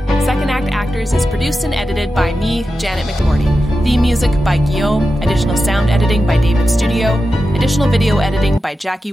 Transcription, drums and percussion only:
0.09 taiko
1.13 taiko
2.16 taiko
3.19 taiko
4.23 taiko
5.26 taiko
6.30 taiko
7.33 taiko
8.37 taiko

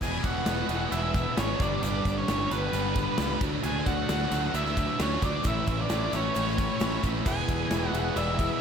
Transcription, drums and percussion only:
0.01 kick, crash, shaker
0.24 kick, ride, shaker
0.46 snare, ride, shaker
0.69 ride, shaker
0.92 ride, shaker
1.14 kick, ride, shaker
1.38 snare, ride, shaker
1.60 kick, ride, shaker
1.83 ride, shaker
2.05 kick, ride, shaker
2.28 snare, ride, shaker
2.51 ride, shaker
2.73 ride, shaker
2.96 kick, ride, shaker
3.18 snare, ride, shaker
3.41 kick, ride, shaker
3.64 ride, shaker
3.86 kick, ride, shaker
4.09 snare, ride, shaker
4.32 ride, shaker
4.54 ride, shaker
4.66 snare
4.77 kick, ride, shaker
5.00 snare, ride, shaker
5.22 kick, ride, shaker
5.44 kick, ride, shaker
5.67 kick, ride, shaker
5.89 snare, ride, shaker
6.13 ride, shaker
6.35 ride, shaker
6.48 snare
6.58 kick, ride, shaker
6.80 snare, ride, shaker
7.03 kick, ride, shaker
7.26 kick, crash, shaker
7.49 kick, ride, shaker
7.71 snare, ride, shaker
7.94 ride, shaker
8.16 ride, shaker
8.39 kick, ride, shaker

